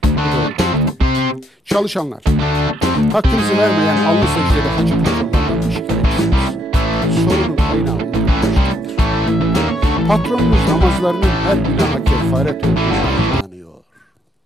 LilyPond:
<<
  \new Staff \with { instrumentName = "Lead electric guitar" } { \time 4/4 \key d \major \tempo 4 = 107 r1 | r1 | r1 | r1 |
cis''16 e''4 cis''8 a'16 cis''16 b'4.~ b'16 | a'8 r2. r8 | }
  \new Staff \with { instrumentName = "Steel-string acoustic guitar" } { \time 4/4 \key d \major r1 | r1 | <a, e a cis' e'>8 <e a cis' e'>8 <a, e a cis' e'>8 <e a cis' e'>16 <a cis' e'>8 <a cis' e'>16 <e a cis' e'>16 <a cis' e'>16 <a, e a cis' e'>8. <a cis' e'>16 | <a, e a cis' e'>8 <e a cis' e'>8 <a, e a cis' e'>8 <e a cis' e'>16 <a cis' e'>8 <a cis' e'>16 <e a cis' e'>16 <a cis' e'>16 <a, e a cis' e'>8. <a cis' e'>16 |
<a, e a cis' e'>8 <e a cis' e'>8 <a, e a cis' e'>8 <e a cis'>16 <a cis' e'>8 <a cis' e'>16 <e a cis' e'>16 <a cis' e'>16 <a, e a cis' e'>8. <a cis' e'>16 | <a, e a cis' e'>8 <e a cis' e'>8 <a, e a cis' e'>8 <e cis' e'>16 <a cis' e'>8 <a cis' e'>16 <e a cis' e'>16 <a cis' e'>16 <a, e a cis' e'>8. <a cis' e'>16 | }
  \new Staff \with { instrumentName = "Distorted electric guitar" } { \clef bass \time 4/4 \key d \major <d a>16 <d a d'>8 r16 <f c'>16 <d a>16 r16 <c' g' c''>8 r4. r16 | <d a>16 <d a d'>8 r16 <f c'>16 <d a>16 r16 <c' g'>16 <gis dis' gis'>4. <d a>16 <f c'>16 | <a, e a>8 <a, e>16 <a, e>16 <dis bes>16 r16 <d a>16 <a, e>8 r16 <a, e>16 <a, e>16 <a, e>16 <c g>16 r8 | <a, e a>8 <a, e>16 <a, e>16 <dis bes>16 r16 <d a>16 <a, e>8 r16 <a, e>16 <a, e>16 <a, e>16 <c g>16 r8 |
<a, e a>8 <a, e>16 <a, e>16 <dis bes>16 r16 <d a>16 <a, e>8 r16 <a, e>16 <a, e>16 <a, e>16 <c g>16 r8 | <a, e a>8 <a, e>16 <a, e>16 <dis bes>16 r16 <d a>16 <a, e>8 r16 <a, e>16 <a, e>16 <g, d>16 <c g>16 <a, e>16 <c g>16 | }
  \new Staff \with { instrumentName = "Overdriven electric guitar" } { \clef bass \time 4/4 \key d \major <d a>16 <d a d'>8 r16 <f c'>16 <d a>16 r16 <c' g' c''>8 r4. r16 | <d a>16 <d a d'>8 r16 <f c'>16 <d a>16 r16 <c' g'>16 <gis dis' gis'>4. <d a>16 <f c'>16 | <a, e a>8 <a, e>16 <a, e>16 <dis bes>16 r16 <d a>16 <a, e>8 r16 <a, e>16 <a, e>16 <a, e>16 <c g>16 r8 | <a, e a>8 <a, e>16 <a, e>16 <dis bes>16 r16 <d a>16 <a, e>8 r16 <a, e>16 <a, e>16 <a, e>16 <c g>16 r8 |
<a, e a>8 <a, e>16 <a, e>16 <dis bes>16 r16 <d a>16 <a, e>8 r16 <a, e>16 <a, e>16 <a, e>16 <c g>16 r8 | <a, e a>8 <a, e>16 <a, e>16 <dis bes>16 r16 <d a>16 <a, e>8 r16 <a, e>16 <a, e>16 <g, d>16 <c g>16 <a, e>16 <c g>16 | }
  \new Staff \with { instrumentName = "Picked electric bass" } { \clef bass \time 4/4 \key d \major d,16 d,8 r16 f,16 d,16 r16 c8 r4. r16 | d,16 d,8 r16 f,16 d,16 r16 c16 gis,4. d,16 f,16 | a,,8 a,,16 a,,16 dis,16 r16 d,16 a,,8 r16 a,,16 a,,16 a,,16 c,16 r8 | a,,8 a,,16 a,,16 dis,16 r16 d,16 a,,8 r16 a,,16 a,,16 a,,16 c,16 r8 |
a,,8 a,,16 a,,16 dis,16 r16 d,16 a,,8 r16 a,,16 a,,16 a,,16 c,16 r8 | a,,8 a,,16 a,,16 dis,16 r16 d,16 a,,8 r16 a,,16 a,,16 g,,16 c,16 a,,16 c,16 | }
  \new DrumStaff \with { instrumentName = "Drums" } \drummode { \time 4/4 <hh bd>8 hh8 <hh sn tamb>8 hh16 bd16 hh8 hh8 <hh sn tamb>8 hh8 | <hh bd>8 hh8 <hh sn tamb>8 hh16 bd16 hh8 hh8 sn8 toml16 tomfh16 | <hh bd>8 hh8 <hh sn tamb>8 <hh bd>8 hh8 hh16 bd16 <hh sn tamb>16 bd16 hh8 | <hh bd>8 hh8 <hh sn tamb>8 <hh bd sn>8 hh8 hh16 bd16 <hh sn tamb>16 bd16 hh16 sn16 |
<hh bd>8 hh8 <hh sn tamb>8 <hh bd sn>8 hh8 hh16 bd16 <hh sn tamb>16 bd16 hh8 | <hh bd>8 hh8 <hh sn tamb>8 <hh bd>8 hh8 hh8 sn8 toml16 tomfh16 | }
>>